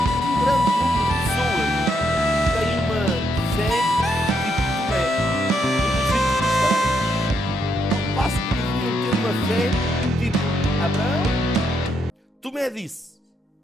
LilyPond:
<<
  \new Staff \with { instrumentName = "Harmonica" } { \time 4/4 \key e \minor \tempo 4 = 99 b''16 b''4. a''16 g''4 e''4~ | e''4 r4 b''8 a''8 g''4 | e''4 d''4 c''8 c''4. | r1 |
r1 | }
  \new Staff \with { instrumentName = "Distorted electric guitar" } { \clef bass \time 4/4 \key e \minor e,4 e'8 g'8 e'8 e8 g8 e'8 | e,4 e'8 g'8 e'8 e8 g8 c8 | c4 e'8 g'8 e'8 e8 g8 e'8 | g,4 d'8 g'8 b,8 fis8 b8 dis'8 |
<e, b, e>8 <e, b,>8 <fis, cis fis>8 <g, d g>4 <b, fis b>8 <e, b, e>8 <e, b,>8 | }
  \new Staff \with { instrumentName = "Distorted electric guitar" } { \clef bass \time 4/4 \key e \minor r1 | r1 | r1 | r1 |
<e, b, e>8 <e, b,>8 <fis, cis fis>8 <g, d g>4 <b, fis b>8 <e, b, e>8 <e, b,>8 | }
  \new Staff \with { instrumentName = "Picked electric bass" } { \clef bass \time 4/4 \key e \minor e,,16 r16 d,16 b,,16 r16 e,16 e,,4 d,8 r16 e,,16 d,8 | e,,8 e,,16 e,,8 e,,16 a,,8 r8 e,,8 e,,16 r16 c,16 r16 | c,16 r16 a,,16 g,16 r16 c16 c,4 a,,8 r16 c,16 a,,8 | g,,8 g,,16 g,,8 g,,16 b,,16 r16 b,,8 b,8 a,8 fis,8 |
e,,8 e,,8 fis,,8 g,,4 b,,8 e,,8 e,,8 | }
  \new DrumStaff \with { instrumentName = "Drums" } \drummode { \time 4/4 <hho bd>4 <hho sn>8 bd16 bd16 <hho bd>8 sn8 <hho sn>4 | <hho bd>4 <hho sn>8 bd16 <bd sn>16 <hho bd>8 sn8 <hho sn>8 bd8 | hho4 <hho sn>8 bd16 <bd sn>16 <hho bd>8 sn8 <hho sn>4 | <hho bd>4 <hho sn>8 bd16 <bd sn>16 <hho bd>4 <hho sn>8 sn16 sn16 |
<cymc bd>8 cymr8 <cymr sn>8 <bd cymr>8 cymr8 <bd cymr sn>8 <cymr sn>8 cymr8 | }
>>